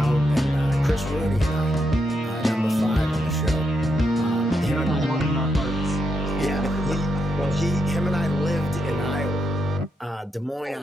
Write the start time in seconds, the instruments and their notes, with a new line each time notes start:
Already playing: fingered electric bass D2, distorted electric guitar D3, transistor combo organ G3 A#3 F4 A#4 D5
0.03 closed hi-hat, high conga
0.36 fingered electric bass C#2, distorted electric guitar C#3, snare, closed hi-hat, low conga
0.55 low conga
0.71 closed hi-hat, high conga
0.88 fingered electric bass G1, distorted electric guitar G2, kick, low conga
1.06 closed hi-hat, low conga
1.23 fingered electric bass G1, distorted electric guitar G2
1.40 fingered electric bass D#2, distorted electric guitar D#3, transistor combo organ D#3 D#4 D#5 A#5, kick, closed hi-hat, high conga
1.74 closed hi-hat, low conga
1.92 fingered electric bass A#2, distorted electric guitar A#3, kick
2.08 closed hi-hat, high conga
2.43 fingered electric bass A2, distorted electric guitar A3, snare, closed hi-hat, low conga
2.60 low conga
2.78 closed hi-hat, high conga
2.94 fingered electric bass D#2, distorted electric guitar D#3, kick
3.13 closed hi-hat, low conga
3.29 fingered electric bass D#2, distorted electric guitar D#3
3.47 fingered electric bass D#2, distorted electric guitar D#3, transistor combo organ F5, kick, closed hi-hat, high conga
3.83 closed hi-hat, low conga
3.98 fingered electric bass A#2, distorted electric guitar A#3, kick
4.16 closed hi-hat, high conga
4.50 fingered electric bass F2, distorted electric guitar F3, snare, low conga
4.67 fingered electric bass D#2, distorted electric guitar D#3
4.86 high tom, high conga
5.02 fingered electric bass C3, distorted electric guitar C4, mid tom
5.19 fingered electric bass D#2, distorted electric guitar D#3, mid tom, low conga
5.53 fingered electric bass G1, distorted electric guitar G2 D3 G3, transistor combo organ A#3 D4 G4 A#4 D5, kick, crash, high conga